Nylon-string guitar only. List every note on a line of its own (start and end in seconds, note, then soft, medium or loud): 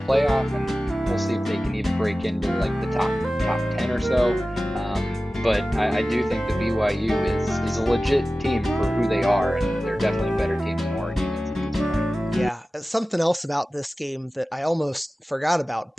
0.00 0.27 G2 medium
0.00 0.25 E3 soft
0.00 0.25 B3 soft
0.00 0.25 D4 medium
0.28 1.04 C3 soft
0.28 0.64 E3 soft
0.28 0.64 A#3 medium
0.28 0.65 D4 medium
0.68 1.42 E3 soft
0.68 1.43 A#3 medium
0.68 1.43 D4 medium
1.06 1.82 G2 medium
1.45 1.70 E3 soft
1.45 1.71 A#3 medium
1.45 1.71 D4 medium
1.84 2.60 F2 medium
1.84 2.23 E3 medium
1.84 2.23 A3 soft
1.84 2.23 C4 medium
2.43 2.98 E3 medium
2.43 2.98 A3 medium
2.43 2.98 C4 medium
2.62 3.38 C3 soft
3.00 3.27 E3 medium
3.00 3.27 A3 medium
3.00 3.27 C4 medium
3.40 4.15 A2 soft
3.40 3.75 G3 soft
3.40 3.76 C4 medium
3.40 3.76 D#4 medium
3.79 4.16 G3 soft
3.79 4.16 C4 soft
3.79 4.16 D#4 soft
4.18 4.93 G#2 medium
4.18 4.43 F#3 soft
4.18 4.43 C4 medium
4.18 4.43 F4 medium
4.56 4.92 F#3 medium
4.56 4.92 C4 medium
4.56 4.92 F4 medium
4.95 5.71 G3 soft
4.95 5.31 A#3 medium
4.95 5.31 F4 soft
4.95 5.31 A4 medium
5.34 5.89 A#3 medium
5.34 5.90 F4 soft
5.34 5.90 A4 medium
5.72 6.48 D3 medium
5.91 6.27 A#3 medium
5.91 6.28 F4 medium
5.91 6.28 A4 medium
6.31 7.05 C4 medium
6.31 7.06 E4 soft
6.31 7.06 A4 medium
6.51 7.27 F#3 soft
7.08 7.44 A3 medium
7.08 7.45 D#4 medium
7.08 7.45 G4 medium
7.27 8.03 F3 soft
7.47 7.83 A3 medium
7.47 7.83 D#4 medium
7.47 7.83 G4 medium
7.86 8.41 B3 soft
7.86 8.41 D4 medium
7.86 8.41 G4 medium
8.06 8.82 E3 medium
8.44 8.56 B3 soft
8.44 8.56 D4 medium
8.44 8.56 G4 medium
8.64 9.19 B3 medium
8.64 9.19 D4 medium
8.64 9.20 G4 medium
8.83 9.59 B2 medium
9.22 9.48 B3 medium
9.22 9.49 D4 medium
9.22 9.49 G4 medium
9.61 10.37 A2 medium
9.61 9.86 G3 medium
9.61 9.86 C#4 soft
9.61 9.86 E4 medium
10.00 10.52 G3 soft
10.00 10.52 C#4 soft
10.00 10.52 E4 medium
10.38 11.14 E3 medium
10.78 11.13 G3 medium
10.78 11.14 C#4 medium
10.78 11.14 E4 medium
11.16 11.92 D3 medium
11.16 11.52 F#3 medium
11.16 11.52 A3 soft
11.16 11.52 C#4 medium
11.55 11.66 F#3 medium
11.55 11.67 A3 medium
11.55 11.67 C#4 medium
11.74 12.29 F#3 medium
11.74 12.30 A3 medium
11.93 12.48 A2 medium
12.33 12.48 F#3 medium
12.33 12.48 A3 medium
12.33 12.48 C#4 medium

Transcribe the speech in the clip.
playoff, and we'll see if they can even break into like the top top ten or so. Um, but I, I, do think that BYU is is a legit team for who they are, and they're definitely a better team than Oregon is at this point. Yeah, uh, something else about this game that I almost forgot about.